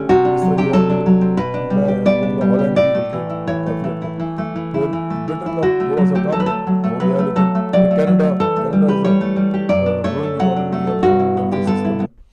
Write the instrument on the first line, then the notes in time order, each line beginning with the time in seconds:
nylon-string guitar
0.09 C3 F#4
0.25 D4
0.42 F#3
0.57 C4 G4
0.73 F#3 A4
0.89 D4
1.06 F#3
1.21 C4
1.37 B2 B4
1.54 D4
1.70 G3
1.88 G4
2.05 B3 D5
2.23 D4
2.41 G3
2.59 G4
2.76 A2 D5
2.94 A3
3.13 E3
3.29 E4
3.47 E3 C#5
3.66 A3
3.84 E3
4.02 E4
4.20 E3
4.38 A3
4.56 E3
4.74 E4
4.93 E3
5.10 A3
5.28 E3
5.46 E4
5.62 D3 F#4
5.80 A3
5.97 F#3
6.15 A3 G4
6.32 F#3 A4
6.40 B4
6.46 A3 A4
6.67 F#3
6.84 A3
7.00 F#3 B4
7.19 A3
7.36 F#3 A4
7.55 A3
7.73 F#3 D5
7.91 A3
8.07 F#3
8.23 A3
8.40 E3 A4
8.56 A3
8.73 G3
8.88 G4 B4
9.05 G3 C#5
9.21 A3
9.36 G3
9.54 G4
9.69 F#2 D5
9.86 D4
10.04 A3 C#5
10.23 A4
10.39 F#3 F#5
10.56 D4
10.72 A3
10.87 A4
11.03 G2 F#4
11.19 E4
11.37 B3
11.51 D3 G4
11.67 B3 A4
11.85 E4
12.00 B3